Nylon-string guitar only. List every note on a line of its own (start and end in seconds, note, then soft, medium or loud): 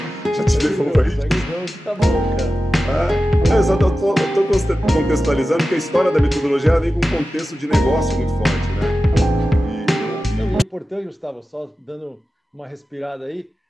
0.00 0.20 A#4 loud
0.25 1.50 G#4 medium
2.02 3.05 A#4 loud
3.09 4.13 G#4 medium
4.16 4.49 G4 medium
4.89 5.92 A#4 loud
5.95 7.20 G#4 medium
7.73 8.77 A#4 loud
8.82 9.85 G#4 medium
9.88 10.20 G4 medium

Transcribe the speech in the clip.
já te devolvo aí? Segue o jogo que tá bom, cara. É, não, eu só estou contextualizando, porque a história da metodologia vem com um contexto de negócio muito forte, né? E, eu, e... Não, e é importante, Gustavo, só dando uma respirada aí,